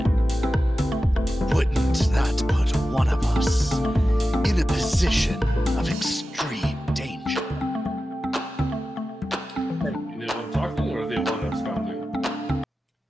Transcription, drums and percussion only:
0.05 kick, high conga
0.30 open hi-hat
0.44 high conga
0.54 kick, cross-stick, mid tom
0.78 open hi-hat, low conga
1.03 kick
1.16 cross-stick
1.27 open hi-hat
1.41 high conga
1.52 kick, cross-stick, mid tom
1.76 open hi-hat, high conga
2.00 kick, high conga
2.25 open hi-hat
2.49 kick, cross-stick, mid tom
2.74 open hi-hat, low conga
2.97 kick, low conga
3.12 cross-stick
3.23 open hi-hat
3.36 high conga
3.47 kick, cross-stick
3.60 low conga
3.71 open hi-hat, mid tom, high conga
3.95 kick, high conga
4.20 open hi-hat
4.33 high conga
4.44 kick, cross-stick, mid tom
4.69 open hi-hat, low conga
4.93 kick
5.07 cross-stick
5.17 open hi-hat, low conga
5.30 high conga
5.42 cross-stick, mid tom
5.65 open hi-hat, high conga
5.90 crash, high conga
6.39 clap
6.63 low conga
6.88 low conga
7.25 high conga
7.37 clap
7.50 low conga
7.61 high conga
7.85 high conga
8.24 high conga
8.35 clap
8.59 low conga
9.22 high conga
9.32 clap
9.57 high conga
9.81 high conga
10.30 clap
10.54 low conga
10.77 low conga
11.16 high conga
11.27 clap
11.42 low conga
11.52 high conga
11.76 high conga
12.13 high conga
12.25 clap
12.49 low conga

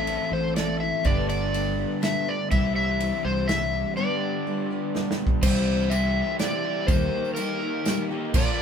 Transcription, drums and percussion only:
0.07 ride
0.56 snare, ride
1.05 kick, ride
1.29 ride
1.54 ride
2.03 snare, ride
2.51 kick, ride
3.00 ride
3.49 snare, ride
4.95 snare
5.11 snare
5.27 kick
5.42 kick, crash, tambourine
5.80 tambourine
5.91 ride, tambourine
6.39 snare, ride, tambourine
6.88 kick, ride, tambourine
7.25 tambourine
7.36 ride, tambourine
7.85 snare, ride, tambourine
8.34 kick, crash, tambourine

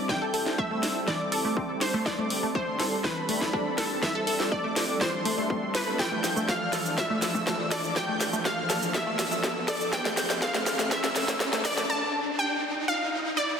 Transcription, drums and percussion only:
0.09 kick, snare
0.34 open hi-hat
0.46 snare
0.58 kick
0.83 snare, open hi-hat
1.08 kick, snare
1.32 open hi-hat
1.57 kick
1.81 snare, open hi-hat
2.06 kick, snare
2.30 open hi-hat
2.55 kick
2.80 snare, open hi-hat
3.04 kick, snare
3.29 open hi-hat
3.41 kick, snare
3.53 kick
3.78 snare, open hi-hat
4.03 kick, snare
4.27 open hi-hat
4.40 snare
4.52 kick
4.76 snare, open hi-hat
5.01 kick, snare
5.25 open hi-hat
5.50 kick
5.75 snare, open hi-hat
5.99 kick, snare, shaker
6.24 snare, open hi-hat, shaker
6.37 shaker
6.48 kick, snare, shaker
6.73 snare, open hi-hat, shaker
6.86 shaker
6.98 kick, snare, shaker
7.22 snare, open hi-hat, shaker
7.35 kick, shaker
7.47 kick, snare, shaker
7.71 snare, open hi-hat, shaker
7.84 shaker
7.96 kick, snare, shaker
8.21 snare, open hi-hat, shaker
8.33 shaker
8.45 kick, snare, shaker
8.70 snare, open hi-hat, shaker
8.83 shaker
8.94 kick, snare, shaker
9.19 snare, open hi-hat, shaker
9.32 shaker
9.44 kick, snare, shaker
9.68 snare, open hi-hat, shaker
9.81 shaker
9.93 kick, snare, shaker
10.05 snare
10.17 snare, open hi-hat, shaker
10.30 snare, shaker
10.42 kick, snare, shaker
10.54 snare
10.66 snare, open hi-hat, shaker
10.79 snare, shaker
10.91 kick, snare, shaker
11.04 snare
11.16 snare, open hi-hat, shaker
11.28 kick, snare, shaker
11.40 kick, snare, shaker
11.53 snare
11.65 snare, open hi-hat, shaker
11.78 snare, shaker

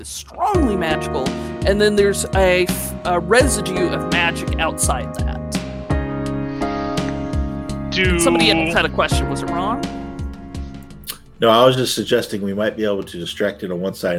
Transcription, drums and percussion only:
0.55 kick, closed hi-hat
0.91 closed hi-hat
1.26 snare, closed hi-hat
1.62 kick, closed hi-hat
1.98 closed hi-hat
2.33 kick, closed hi-hat
2.69 snare, closed hi-hat
3.05 closed hi-hat
3.40 kick, closed hi-hat
3.76 closed hi-hat
4.12 snare, closed hi-hat
4.48 kick, closed hi-hat
4.83 kick, closed hi-hat
5.19 kick, closed hi-hat
5.55 snare, closed hi-hat
5.90 kick, closed hi-hat
6.26 closed hi-hat
6.62 closed hi-hat
6.97 snare, closed hi-hat
7.33 kick, closed hi-hat
7.69 closed hi-hat
8.05 kick, closed hi-hat
8.40 snare, closed hi-hat
8.76 closed hi-hat
9.12 kick, closed hi-hat
9.48 closed hi-hat
9.83 snare, closed hi-hat
10.19 kick, closed hi-hat
10.55 kick, snare, closed hi-hat
10.74 snare
10.90 closed hi-hat, high tom
11.10 high tom
11.26 closed hi-hat, mid tom
11.46 mid tom
11.62 closed hi-hat, floor tom
11.82 floor tom

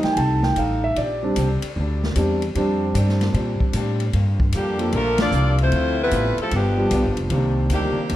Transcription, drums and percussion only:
0.03 snare, ride
0.17 kick, ride
0.43 snare
0.56 kick, hi-hat pedal, ride
0.96 kick, ride
1.36 kick, hi-hat pedal, ride
1.62 ride
1.76 kick
2.03 snare
2.15 kick, hi-hat pedal, ride
2.42 ride
2.55 kick, ride
2.95 kick, hi-hat pedal, ride
3.09 snare
3.21 snare, ride
3.34 kick, ride
3.60 kick
3.73 kick, hi-hat pedal, ride
4.00 ride
4.13 kick, ride
4.40 kick
4.52 kick, hi-hat pedal, ride
4.79 ride
4.92 kick, ride
5.18 snare, ride
5.32 hi-hat pedal
5.58 ride
5.72 kick, ride
6.11 kick, hi-hat pedal, ride
6.38 ride
6.51 kick, ride
6.91 kick, hi-hat pedal, ride
7.17 ride
7.30 kick, ride
7.70 kick, hi-hat pedal, ride
8.09 kick, ride

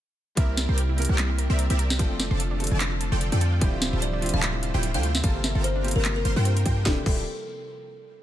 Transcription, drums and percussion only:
0.37 kick, closed hi-hat
0.57 snare, closed hi-hat
0.78 closed hi-hat
0.98 closed hi-hat
1.02 closed hi-hat
1.05 closed hi-hat
1.18 clap, closed hi-hat
1.39 closed hi-hat
1.59 closed hi-hat
1.70 closed hi-hat
1.79 closed hi-hat
1.90 snare
1.99 kick, closed hi-hat
2.20 snare, closed hi-hat
2.40 closed hi-hat
2.60 closed hi-hat
2.64 closed hi-hat
2.67 closed hi-hat
2.80 clap, closed hi-hat
3.01 closed hi-hat
3.21 closed hi-hat
3.32 closed hi-hat
3.41 closed hi-hat
3.61 kick, closed hi-hat
3.82 snare, closed hi-hat
4.02 closed hi-hat
4.22 closed hi-hat
4.26 closed hi-hat
4.29 closed hi-hat
4.43 clap, closed hi-hat
4.63 closed hi-hat
4.83 closed hi-hat
4.94 closed hi-hat
5.03 closed hi-hat
5.15 snare
5.24 kick, closed hi-hat
5.44 snare, closed hi-hat
5.64 closed hi-hat
5.84 closed hi-hat
5.88 closed hi-hat
5.91 closed hi-hat
6.05 clap, closed hi-hat
6.25 closed hi-hat
6.45 closed hi-hat
6.57 closed hi-hat
6.66 kick, closed hi-hat
6.86 kick, snare
7.06 kick, crash

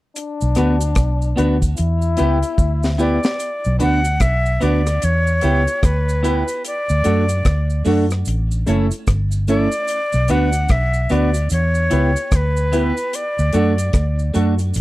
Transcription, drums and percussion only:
0.16 closed hi-hat, cabasa
0.41 cabasa
0.55 cross-stick, closed hi-hat, cabasa
0.81 closed hi-hat, cabasa
0.95 kick, cross-stick, closed hi-hat, cabasa
1.22 cabasa
1.38 closed hi-hat, cabasa
1.62 kick, closed hi-hat, cabasa
1.77 closed hi-hat, cabasa
2.02 cabasa
2.17 closed hi-hat, cabasa
2.43 closed hi-hat, cabasa
2.58 kick, cabasa
2.83 snare, cabasa
2.99 cabasa
3.23 snare, cabasa
3.40 closed hi-hat, cabasa
3.64 cabasa
3.80 closed hi-hat, cabasa
4.05 closed hi-hat, cabasa
4.20 kick, cross-stick, closed hi-hat, cabasa
4.46 cabasa
4.61 closed hi-hat, cabasa
4.87 cross-stick, closed hi-hat, cabasa
5.02 closed hi-hat, cabasa
5.27 cabasa
5.41 closed hi-hat, cabasa
5.67 closed hi-hat, cabasa
5.83 kick, cross-stick, closed hi-hat, cabasa
6.09 cabasa
6.24 closed hi-hat, cabasa
6.48 closed hi-hat, cabasa
6.65 closed hi-hat, cabasa
6.89 cabasa
7.04 closed hi-hat, cabasa
7.29 closed hi-hat, cabasa
7.45 kick, cross-stick, closed hi-hat, cabasa
7.70 cabasa
7.85 open hi-hat, cabasa
8.10 cross-stick, closed hi-hat, cabasa
8.25 closed hi-hat, cabasa
8.51 cabasa
8.67 closed hi-hat, cabasa
8.91 closed hi-hat, cabasa
9.07 kick, cross-stick, closed hi-hat, cabasa
9.32 cabasa
9.48 closed hi-hat, cabasa
9.72 closed hi-hat, cabasa
9.88 closed hi-hat, cabasa
10.12 cabasa
10.28 closed hi-hat, cabasa
10.53 closed hi-hat, cabasa
10.69 kick, cross-stick, closed hi-hat, cabasa
10.94 cabasa
11.09 closed hi-hat, cabasa
11.34 closed hi-hat, cabasa
11.50 closed hi-hat, cabasa
11.75 cabasa
11.91 closed hi-hat, cabasa
12.16 closed hi-hat, cabasa
12.32 kick, cross-stick, closed hi-hat, cabasa
12.57 cabasa
12.73 closed hi-hat, cabasa
12.97 closed hi-hat, cabasa
13.13 closed hi-hat, cabasa
13.39 cabasa
13.53 closed hi-hat, cabasa
13.78 closed hi-hat, cabasa
13.93 kick, cross-stick, closed hi-hat, cabasa
14.19 cabasa
14.34 closed hi-hat, cabasa
14.59 closed hi-hat, cabasa
14.74 closed hi-hat, cabasa

